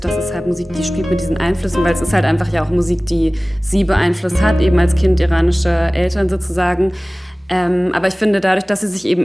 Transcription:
0.06 2.03 F1 medium
0.06 2.04 G#4 soft
0.06 0.75 C5 medium
0.06 1.04 D#5 medium
0.70 1.71 F3 soft
0.75 1.72 D#4 soft
1.04 1.74 C#5 medium
1.72 4.30 F3 soft
1.72 4.35 C4 soft
1.72 3.91 D#4 soft
1.72 3.92 C5 medium
2.07 3.91 G#1 medium
3.95 4.32 G#2 medium
4.31 9.07 C#2 medium
4.31 9.07 F3 medium
4.35 9.07 C#5 medium
4.43 9.07 D#4 medium

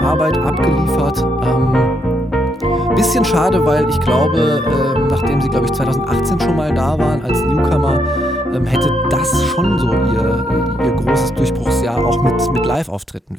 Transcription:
0.00 0.13 D2 medium
0.00 0.18 C4 medium
0.00 0.18 D4 medium
0.00 0.19 F4 medium
0.00 0.32 C5 medium
0.29 0.43 A1 medium
0.29 0.47 C4 medium
0.29 0.48 D4 medium
0.29 0.48 F4 medium
0.29 0.52 A4 medium
0.45 0.57 A#1 medium
0.54 0.60 F#4 medium
0.59 1.09 C2 loud
0.59 0.76 C4 medium
0.59 0.77 D#4 medium
0.59 1.73 G4 medium
0.59 0.77 A#4 loud
0.87 1.05 C4 medium
0.87 1.06 D#4 medium
0.87 1.06 A#4 medium
1.16 1.54 A#1 medium
1.16 1.34 C4 medium
1.16 1.35 D#4 medium
1.16 1.35 A#4 medium
1.45 1.63 C4 medium
1.45 1.63 D#4 medium
1.45 1.63 A#4 medium
1.61 1.98 G1 medium
1.74 1.92 C4 loud
1.74 1.92 D#4 medium
1.74 1.93 A#4 loud
2.03 2.29 A#1 medium
2.03 2.21 C4 medium
2.03 2.22 D#4 medium
2.03 2.22 A#4 medium
2.32 2.46 C2 medium
2.32 2.50 C4 medium
2.32 2.50 D#4 medium
2.32 2.51 A#4 loud
2.61 2.75 G1 loud
2.61 2.79 C4 medium
2.61 2.79 D#4 medium
2.61 3.22 F4 medium
2.61 2.80 A#4 medium
2.77 2.90 A1 medium
2.90 3.42 A#1 medium
2.90 3.08 A#3 medium
2.90 3.08 D4 medium
2.90 3.09 A4 loud
3.19 3.38 A#3 medium
3.19 3.38 D4 medium
3.19 4.04 A4 loud
3.19 3.38 A4 medium
3.49 3.88 A1 medium
3.49 3.67 A#3 medium
3.49 3.67 D4 medium
3.49 3.67 A4 medium
3.78 3.96 A#3 medium
3.78 3.96 D4 medium
3.78 3.96 A4 medium
3.93 4.06 F1 medium
4.07 4.33 F2 medium
4.07 4.25 A#3 medium
4.07 4.25 D4 medium
4.07 4.25 A4 loud
4.07 4.35 C5 loud
4.36 4.62 A#2 medium
4.36 4.54 A#3 medium
4.36 4.54 D4 medium
4.36 4.55 A4 medium
4.36 4.67 D5 medium
4.66 4.79 A#1 medium
4.66 4.83 A#3 medium
4.66 4.84 D4 medium
4.66 4.84 A4 medium
4.66 4.96 C5 medium
4.94 5.08 G1 medium
4.94 5.12 A#3 medium
4.94 5.13 D4 medium
4.94 5.13 A4 medium
4.94 5.18 A4 medium
5.10 5.23 F1 medium
5.19 5.41 A#3 medium
5.19 5.25 A4 medium
5.24 6.08 G1 medium
5.24 5.42 F4 medium
5.24 5.42 G4 medium
5.24 6.37 G4 medium
5.52 5.71 A#3 medium
5.52 5.71 F4 medium
5.52 5.71 A#4 medium
5.81 5.99 A#3 medium
5.81 6.00 F4 medium
5.81 6.00 G4 medium
6.11 6.62 G1 medium
6.11 6.29 A#3 medium
6.11 6.29 F4 medium
6.11 6.30 G4 medium
6.40 6.58 A#3 loud
6.40 6.58 F4 medium
6.40 6.59 G4 loud
6.69 6.96 F1 medium
6.69 6.87 A#3 medium
6.69 6.87 F4 medium
6.69 6.88 G4 medium
6.99 7.12 A1 medium
6.99 7.17 A#3 medium
6.99 7.17 F4 medium
6.99 7.17 G4 loud
7.28 7.42 A#1 medium
7.28 7.46 A#3 medium
7.28 7.46 F4 medium
7.28 7.47 G4 medium
7.28 7.89 A4 medium
7.44 7.56 C2 medium
7.57 8.17 D2 medium
7.57 7.75 C4 medium
7.57 7.75 D4 medium
7.57 7.76 F4 loud
7.86 8.04 C4 medium
7.86 8.05 D4 medium
7.86 8.05 F4 medium
7.86 8.42 D5 loud
8.16 8.54 C2 medium
8.16 8.33 C4 medium
8.16 8.34 D4 medium
8.16 8.34 F4 medium
8.45 8.63 C4 medium
8.45 8.63 D4 medium
8.45 8.63 F4 medium
8.60 9.04 A1 medium
8.73 8.92 C4 medium
8.73 8.92 D4 medium
8.73 8.92 F4 medium
8.73 9.33 C5 medium
9.04 9.29 C2 medium
9.04 9.21 C4 medium
9.04 9.22 D4 medium
9.04 9.22 F4 medium
9.32 9.45 D2 loud
9.32 9.50 C4 medium
9.32 9.50 D4 medium
9.32 9.51 F4 medium
9.32 9.61 C5 medium
9.62 9.75 A1 medium
9.62 9.80 C4 medium
9.62 9.80 D4 medium
9.62 9.80 F4 medium
9.62 10.76 A#4 medium
9.78 9.90 A#1 medium
9.91 10.42 C2 medium
9.91 10.09 C4 medium
9.91 10.09 D#4 medium
9.91 10.09 A#4 medium
10.20 10.38 C4 medium
10.20 10.38 D#4 medium
10.20 10.38 A#4 medium
10.49 10.87 A#1 medium
10.49 10.67 C4 medium
10.49 10.67 D#4 medium
10.49 10.67 A#4 medium
10.79 10.96 C4 medium
10.79 10.97 D#4 medium
10.79 10.97 A#4 loud
10.94 11.31 G1 medium
11.07 11.25 C4 loud
11.07 11.26 D#4 medium
11.07 11.26 A#4 loud
11.37 11.63 A#1 medium
11.37 11.54 C4 medium
11.37 11.55 D#4 medium
11.37 11.55 A#4 medium
11.66 11.79 C2 medium
11.66 11.83 C4 medium
11.66 11.84 D#4 medium
11.66 11.84 A#4 loud
11.95 12.09 G1 medium
11.95 12.13 C4 medium
11.95 12.13 D#4 medium
11.95 12.51 F4 medium
11.95 12.13 A#4 medium
12.11 12.23 A1 medium
12.25 12.75 A#1 medium
12.25 12.42 A#3 medium
12.25 12.43 D4 medium
12.25 12.43 A4 loud
12.54 12.71 A#3 medium
12.54 12.71 D4 medium
12.54 12.72 A4 medium
12.54 12.75 A4 loud

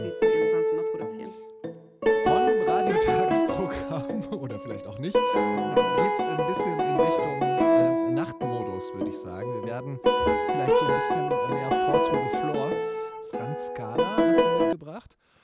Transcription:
0.00 0.37 E3 medium
0.00 0.21 B4 medium
0.22 1.44 A4 loud
0.41 0.98 E3 medium
1.01 1.59 A2 medium
1.64 2.21 E3 medium
2.02 2.26 A4 loud
2.02 2.26 C#5 medium
2.25 2.82 E3 medium
2.25 2.46 F#4 loud
2.47 2.67 A4 medium
2.67 2.87 F#4 medium
2.86 3.43 E3 medium
2.86 3.09 A4 loud
3.08 3.28 F#4 medium
3.31 3.48 E4 loud
3.48 4.05 A2 medium
3.48 5.91 C#4 medium
3.48 4.49 C#5 medium
4.09 4.66 E3 medium
4.50 5.13 C#5 soft
4.71 5.28 E3 medium
5.15 5.34 B4 loud
5.33 5.71 G#2 medium
5.33 5.55 G#4 medium
5.57 5.76 F#4 medium
5.71 5.94 F#2 medium
5.76 5.96 B4 loud
5.94 6.51 E2 medium
5.94 6.16 G#4 loud
6.19 6.37 F#4 medium
6.38 6.57 B4 medium
6.56 7.13 E3 medium
6.56 6.78 G#4 medium
6.79 6.98 F#4 medium
6.95 7.17 E4 soft
6.95 7.18 B4 medium
7.18 7.75 B2 medium
7.18 7.38 G#4 medium
7.41 7.60 F#4 medium
7.57 7.79 E3 soft
7.57 8.21 E4 medium
7.80 8.37 E3 medium
8.41 8.98 B2 medium
8.41 10.03 F#4 soft
8.41 9.40 B4 soft
9.01 9.59 D#4 medium
9.41 10.05 B4 soft
9.63 10.21 B2 medium
10.04 10.26 F#4 soft
10.04 10.26 B4 loud
10.26 10.83 D#4 medium
10.26 10.47 G#4 loud
10.48 10.67 F#4 medium
10.68 10.88 B4 loud
10.86 11.44 A2 medium
10.86 11.09 G#4 loud
11.10 11.30 F#4 medium
11.30 11.50 B4 medium
11.49 12.06 E3 medium
11.49 11.71 G#4 medium
11.71 11.91 F#4 loud
11.89 12.13 E4 soft
11.93 12.12 B4 loud
12.10 12.67 E3 medium
12.10 12.33 G#4 medium
12.33 12.53 F#4 loud
12.54 13.15 A4 loud
12.71 13.29 E3 medium
13.33 13.91 E2 medium
13.33 14.35 B3 medium
13.33 13.96 G#4 soft
13.95 14.53 E3 medium
13.95 14.18 B4 loud
14.18 14.38 E4 loud
14.35 14.73 B3 soft
14.35 14.58 B4 loud
14.58 14.73 B2 medium
14.58 14.73 E4 loud

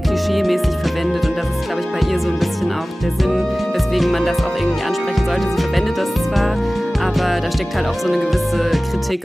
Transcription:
0.01 0.38 F2 loud
0.01 3.14 F3 medium
0.01 3.15 A#3 medium
0.01 3.16 C4 medium
0.01 3.17 G#4 medium
0.01 kick loud
0.01 closed hi-hat medium
0.05 6.32 F3 medium
0.05 9.12 A#3 medium
0.05 3.17 D#4 medium
0.05 6.32 F4 medium
0.05 3.18 G#4 medium
0.05 3.17 C5 medium
0.05 0.87 D#5 loud
0.05 3.17 G#5 medium
0.24 closed hi-hat soft
0.24 high conga medium
0.44 closed hi-hat medium
0.44 high conga medium
0.64 1.14 D#2 medium
0.64 kick loud
0.64 closed hi-hat medium
0.83 1.68 C5 loud
0.83 snare loud
0.83 closed hi-hat loud
0.83 high conga soft
1.03 closed hi-hat soft
1.03 muted conga soft
1.23 muted fingered electric bass stroke soft
1.23 kick loud
1.23 closed hi-hat medium
1.23 low conga medium
1.43 1.60 C2 medium
1.43 snare soft
1.43 closed hi-hat medium
1.62 2.47 G#4 medium
1.62 closed hi-hat loud
1.81 closed hi-hat soft
2.02 2.35 D#2 loud
2.02 kick loud
2.02 closed hi-hat medium
2.22 snare soft
2.22 closed hi-hat soft
2.22 high conga medium
2.41 2.75 G2 medium
2.41 snare loud
2.41 closed hi-hat loud
2.46 2.56 A#4 medium
2.55 2.66 G#4 medium
2.61 2.74 G4 medium
2.61 closed hi-hat soft
2.61 high conga medium
2.73 2.81 G#4 medium
2.80 open hi-hat medium
3.00 3.20 B1 medium
3.00 closed hi-hat medium
3.00 low conga medium
3.17 3.54 C2 loud
3.17 5.91 G3 medium
3.17 5.92 C4 medium
3.17 6.33 C4 medium
3.17 6.32 G4 medium
3.17 6.32 A#5 loud
3.17 6.32 D#6 medium
3.17 kick loud
3.17 closed hi-hat medium
3.17 muted conga soft
3.21 5.93 A#3 medium
3.21 5.94 G4 medium
3.21 5.95 A#4 medium
3.21 4.02 D#5 loud
3.39 closed hi-hat soft
3.39 muted conga soft
3.39 high conga medium
3.59 closed hi-hat medium
3.59 high conga medium
3.79 4.30 A#1 medium
3.79 kick loud
3.79 closed hi-hat medium
3.98 4.80 C5 loud
3.98 snare loud
3.98 closed hi-hat medium
3.98 muted conga soft
3.98 high conga soft
4.19 4.38 G4 medium
4.19 4.38 C5 medium
4.38 4.58 F4 medium
4.38 4.58 A#4 medium
4.38 muted fingered electric bass stroke soft
4.38 kick medium
4.38 closed hi-hat medium
4.38 low conga medium
4.58 4.75 G1 medium
4.58 4.96 D4 medium
4.58 4.96 G4 medium
4.58 snare soft
4.58 closed hi-hat medium
4.78 5.58 G4 loud
4.78 closed hi-hat loud
4.98 6.12 A#3 medium
4.98 6.12 D#4 medium
4.98 closed hi-hat soft
5.17 5.51 A#1 medium
5.17 kick loud
5.17 closed hi-hat medium
5.37 snare soft
5.37 closed hi-hat soft
5.37 high conga medium
5.57 5.91 D2 loud
5.57 6.17 A#4 loud
5.57 snare loud
5.57 closed hi-hat loud
5.76 kick loud
5.76 high conga medium
5.95 6.35 G3 medium
5.95 6.34 C4 soft
5.95 6.35 D4 soft
5.95 6.36 D#4 soft
5.95 6.37 C5 medium
5.95 open hi-hat medium
6.16 6.33 A1 medium
6.16 6.56 C5 medium
6.16 kick loud
6.16 closed hi-hat medium
6.16 low conga medium
6.33 6.69 A#1 loud
6.33 9.12 D3 medium
6.33 9.12 G#3 medium
6.33 9.12 C4 medium
6.33 9.12 D4 medium
6.33 9.12 F4 medium
6.33 9.12 D5 medium
6.33 9.12 G#5 loud
6.33 kick loud
6.33 closed hi-hat medium
6.33 muted conga soft
6.38 9.12 F4 medium
6.38 9.12 A#4 medium
6.55 6.96 A#4 loud
6.55 closed hi-hat soft
6.55 muted conga soft
6.55 high conga medium
6.75 closed hi-hat medium
6.75 high conga medium
6.95 7.45 G#1 medium
6.95 7.47 G#4 medium
6.95 kick loud
6.95 closed hi-hat medium
7.14 snare loud
7.14 closed hi-hat medium
7.14 muted conga soft
7.14 high conga soft
7.34 closed hi-hat soft
7.34 muted conga soft
7.54 muted fingered electric bass stroke soft
7.54 kick loud
7.54 closed hi-hat medium
7.54 low conga medium
7.73 7.91 F1 medium
7.73 7.95 A#4 medium
7.73 snare soft
7.73 closed hi-hat medium
7.94 8.75 C5 loud
7.94 closed hi-hat loud
7.94 muted conga soft
8.13 closed hi-hat soft
8.33 8.66 G#1 loud
8.33 kick loud
8.33 closed hi-hat medium
8.53 closed hi-hat soft
8.53 high conga medium
8.72 9.06 C2 loud
8.72 9.12 A#4 medium
8.72 snare loud
8.72 closed hi-hat medium
8.72 muted conga soft
8.93 closed hi-hat soft
8.93 muted conga soft
8.93 high conga medium

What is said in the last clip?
klischeemäßig verwendet. Und das ist, glaube ich, bei ihr so ein bisschen auch der Sinn, weswegen man das auch irgendwie ansprechen sollte. Sie verwendet das zwar, aber da steckt halt auch so eine gewisse Kritik